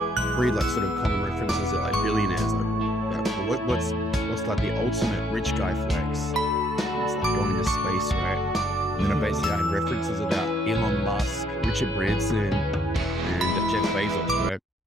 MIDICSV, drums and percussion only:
0, 0, Header, 1, 2, 480
1, 0, Start_track
1, 0, Tempo, 882353
1, 1290, Time_signature, 4, 2, 24, 8
1, 7883, End_track
2, 0, Start_track
2, 0, Title_t, "Drums"
2, 329, Note_on_c, 9, 42, 61
2, 331, Note_on_c, 9, 36, 78
2, 384, Note_off_c, 9, 42, 0
2, 386, Note_off_c, 9, 36, 0
2, 571, Note_on_c, 9, 36, 87
2, 626, Note_off_c, 9, 36, 0
2, 810, Note_on_c, 9, 38, 88
2, 811, Note_on_c, 9, 42, 63
2, 865, Note_off_c, 9, 38, 0
2, 865, Note_off_c, 9, 42, 0
2, 1290, Note_on_c, 9, 42, 58
2, 1344, Note_off_c, 9, 42, 0
2, 1769, Note_on_c, 9, 42, 69
2, 1771, Note_on_c, 9, 38, 98
2, 1824, Note_off_c, 9, 42, 0
2, 1826, Note_off_c, 9, 38, 0
2, 2249, Note_on_c, 9, 42, 67
2, 2251, Note_on_c, 9, 36, 77
2, 2304, Note_off_c, 9, 42, 0
2, 2305, Note_off_c, 9, 36, 0
2, 2491, Note_on_c, 9, 36, 95
2, 2546, Note_off_c, 9, 36, 0
2, 2730, Note_on_c, 9, 38, 99
2, 2731, Note_on_c, 9, 42, 64
2, 2785, Note_off_c, 9, 38, 0
2, 2785, Note_off_c, 9, 42, 0
2, 3210, Note_on_c, 9, 36, 95
2, 3211, Note_on_c, 9, 42, 64
2, 3264, Note_off_c, 9, 36, 0
2, 3265, Note_off_c, 9, 42, 0
2, 3689, Note_on_c, 9, 42, 68
2, 3692, Note_on_c, 9, 38, 103
2, 3744, Note_off_c, 9, 42, 0
2, 3746, Note_off_c, 9, 38, 0
2, 4170, Note_on_c, 9, 42, 61
2, 4171, Note_on_c, 9, 36, 79
2, 4224, Note_off_c, 9, 42, 0
2, 4226, Note_off_c, 9, 36, 0
2, 4412, Note_on_c, 9, 36, 86
2, 4466, Note_off_c, 9, 36, 0
2, 4650, Note_on_c, 9, 38, 96
2, 4651, Note_on_c, 9, 42, 66
2, 4705, Note_off_c, 9, 38, 0
2, 4705, Note_off_c, 9, 42, 0
2, 5130, Note_on_c, 9, 42, 58
2, 5184, Note_off_c, 9, 42, 0
2, 5610, Note_on_c, 9, 42, 70
2, 5612, Note_on_c, 9, 38, 105
2, 5665, Note_off_c, 9, 42, 0
2, 5667, Note_off_c, 9, 38, 0
2, 6090, Note_on_c, 9, 42, 67
2, 6091, Note_on_c, 9, 36, 83
2, 6144, Note_off_c, 9, 42, 0
2, 6145, Note_off_c, 9, 36, 0
2, 6331, Note_on_c, 9, 36, 92
2, 6385, Note_off_c, 9, 36, 0
2, 6570, Note_on_c, 9, 48, 47
2, 6624, Note_off_c, 9, 48, 0
2, 6691, Note_on_c, 9, 47, 54
2, 6745, Note_off_c, 9, 47, 0
2, 6809, Note_on_c, 9, 45, 75
2, 6863, Note_off_c, 9, 45, 0
2, 6928, Note_on_c, 9, 43, 83
2, 6982, Note_off_c, 9, 43, 0
2, 7048, Note_on_c, 9, 49, 80
2, 7049, Note_on_c, 9, 36, 100
2, 7102, Note_off_c, 9, 49, 0
2, 7103, Note_off_c, 9, 36, 0
2, 7527, Note_on_c, 9, 42, 70
2, 7529, Note_on_c, 9, 38, 102
2, 7581, Note_off_c, 9, 42, 0
2, 7583, Note_off_c, 9, 38, 0
2, 7883, End_track
0, 0, End_of_file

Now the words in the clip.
three like sort of common references that like billionaires. Like about what what's what's like the ultimate rich guy flex, and it's like going to space, right? And then I basically I had references about Elon Musk, Richard Branson, and Jeff Bezos, right?